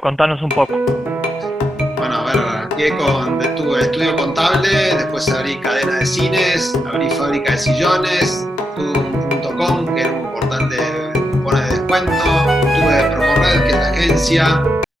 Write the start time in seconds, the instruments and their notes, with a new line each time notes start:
0.51 high bongo, high conga, claves
0.69 upright piano B3 B4, high bongo, high conga
0.87 high bongo, high conga
1.05 upright piano E3 E4, high bongo, high conga
1.24 high bongo, high conga, claves
1.42 upright piano G#3 G#4, high conga
1.60 high bongo, low bongo, high conga
1.79 upright piano D#4 D#5, high bongo, high conga, claves
1.97 upright piano D#3 D#4, high bongo, high conga
2.16 high bongo, high conga
2.34 upright piano F#3 F#4, high bongo, high conga, claves
2.53 high conga
2.71 upright piano G#3 G#4, high bongo, high conga
2.89 upright piano F#3 F#4, high bongo, high conga
3.07 high bongo, low bongo, high conga, claves
3.26 upright piano E3 E4, high bongo
3.44 high bongo, high conga, claves
3.63 upright piano B3 B4, high bongo, high conga
3.81 high bongo, high conga
3.99 upright piano E3 E4, high bongo, high conga
4.17 high bongo, high conga, claves
4.36 upright piano G#3 G#4, high conga
4.54 high bongo, low bongo, high conga
4.72 upright piano D#4 D#5, high bongo, high conga, claves
4.91 upright piano D#3 D#4, high bongo, high conga
5.09 high bongo, high conga
5.27 upright piano F#3 F#4, high bongo, high conga, claves
5.46 high conga
5.64 upright piano G#3 G#4, high bongo, high conga
5.82 upright piano F#3 F#4, low bongo, high conga
6.01 high conga, claves
6.19 upright piano E3 E4, low bongo, high conga
6.37 high bongo, high conga, claves
6.56 upright piano B3 B4, high bongo, high conga
6.74 high bongo, high conga
6.93 upright piano E3 E4, high bongo, high conga
7.11 high bongo, high conga, claves
7.30 upright piano G#3 G#4, high conga
7.48 high bongo, low bongo, high conga
7.66 upright piano D#4 D#5, high bongo, high conga, claves
7.84 upright piano D#3 D#4, high bongo, high conga
8.03 high bongo, high conga
8.21 upright piano F#3 F#4, high bongo, high conga, claves
8.40 high conga
8.58 upright piano G#3 G#4, high bongo, high conga
8.77 upright piano F#3 F#4, high bongo, high conga
8.95 high bongo, low bongo, high conga, claves
9.13 upright piano E3 E4, high bongo, high conga
9.31 high bongo, high conga, claves
9.50 upright piano B3 B4, high bongo, high conga
9.68 high bongo, high conga
9.87 upright piano E3 E4, high bongo, high conga
10.05 high bongo, high conga, claves
10.23 upright piano G#3 G#4, high conga
10.42 high bongo, low bongo, high conga
10.60 upright piano D#4 D#5, high bongo, high conga, claves
10.78 upright piano D#3 D#4, high bongo, high conga
10.96 high bongo, high conga
11.15 upright piano F#3 F#4, high bongo, high conga, claves
11.33 high conga
11.52 upright piano G#3 G#4, high bongo, high conga
11.70 upright piano F#3 F#4, high bongo, low conga
11.89 flute F#5, low bongo, claves
12.07 upright piano E3 E4, flute A5, low bongo, low conga
12.25 upright bass C#2, upright piano G#3 G#4 B4, flute G#5, high bongo, high conga, claves
12.44 upright piano G#3 G#4 B4, flute F#5, high bongo, high conga
12.62 flute G#5, high bongo, high conga
12.80 upright bass G#1, upright piano E3 E4 E5, high bongo, high conga
12.99 flute E5, high bongo, high conga, claves
13.18 upright piano G#3 G#4 B4, flute D#5, high conga
13.35 upright bass G#1, high bongo, low bongo, high conga
13.55 upright piano B3 B4 D5, flute D5, high bongo, high conga, claves
13.73 upright piano F#3 F#4 F#5, high bongo, high conga
13.91 high bongo, high conga
14.09 upright piano B3 B4 D5, high bongo, high conga, claves
14.27 upright bass C#2, high conga
14.46 upright piano A3 A4 B4, high bongo, high conga
14.64 upright bass E2, upright piano A3 A4 B4, high bongo, high conga